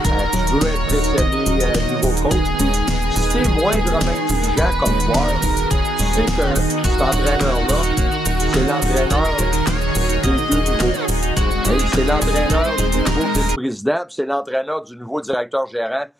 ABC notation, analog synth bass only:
X:1
M:4/4
L:1/8
Q:1/4=106
K:Ebm
V:1 name="Analog synth bass" clef=bass
E,,, E,,, E,,, E,,, E,,, E,,, E,,, E,,, | E,,, E,,, E,,, E,,, E,,, E,,, E,,, E,,, | E,,, E,,, E,,, E,,, E,,, E,,, E,,, E,,, | E,,, E,,, E,,, E,,, E,,, E,,, E,,, E,,, |
E,,, E,,, E,,, E,,, E,,, E,,, E,,, E,,, | E,,, E,,, E,,, E,,, E,,, E,,, E,,, E,,, |]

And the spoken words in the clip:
tu veux impressionner le nouveau coach. Puis si tu es moindrement intelligent comme joueur, tu sais que cet entraîneur-là, c'est l'entraîneur des deux nouveaux. c'est l'entraîneur du nouveau vice-président, c'est l'entraîneur du nouveau directeur gérant.